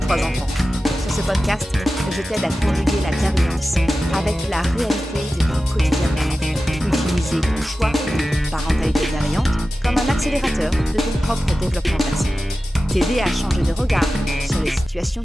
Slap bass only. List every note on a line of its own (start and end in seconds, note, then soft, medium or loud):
0.09 0.36 B2 loud
0.59 0.77 B1 medium
1.09 1.27 E1 medium
1.35 1.53 F#1 loud
1.74 1.82 F#2 loud
1.99 2.08 F#1 medium
2.11 2.28 F#2 loud
2.37 2.54 B1 loud
2.62 2.79 D#2 medium
3.12 3.30 D2 medium
3.37 3.55 E2 loud
3.76 3.85 E3 loud
4.01 4.15 E2 medium
4.13 4.41 E3 loud
4.64 4.82 E2 medium
5.15 5.33 C#2 medium
5.40 5.58 D#2 loud
5.79 5.87 D#3 loud
6.04 6.13 D#2 medium
6.16 6.34 D#3 loud
6.42 6.51 D#3 loud
6.67 6.77 D#3 medium
6.81 6.89 D#2 medium
6.92 7.02 D#2 medium
7.06 7.14 F2 medium
7.31 7.39 D#2 medium
7.43 7.61 D2 loud
7.82 7.90 D3 loud
8.07 8.19 D2 medium
8.19 8.46 D3 loud
8.70 8.87 D2 medium
9.20 9.38 G1 medium
9.45 9.63 A1 loud
9.84 9.93 A2 loud
10.10 10.18 A1 medium
10.21 10.39 A2 loud
10.47 10.65 D2 loud
10.72 10.90 D#2 medium
11.23 11.48 F#1 medium
11.48 11.66 G1 loud
11.87 11.95 G2 loud
12.12 12.20 G1 loud
12.24 12.51 G2 loud
12.75 12.93 G1 medium
13.26 13.51 B1 medium
13.51 13.69 C#2 loud
13.89 13.98 C#3 medium
14.15 14.23 C#2 loud
14.26 14.44 C#3 loud
14.51 14.61 C2 loud
14.65 14.73 C3 medium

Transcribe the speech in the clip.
trois enfants. Sur ce podcast, je t'aide à conjuguer la bienveillance avec la réalité de ton quotidien de maman. Utiliser ton choix d'une parentalité bienveillante comme un accélérateur de ton propre développement personnel. T'aider à changer de regard sur les situations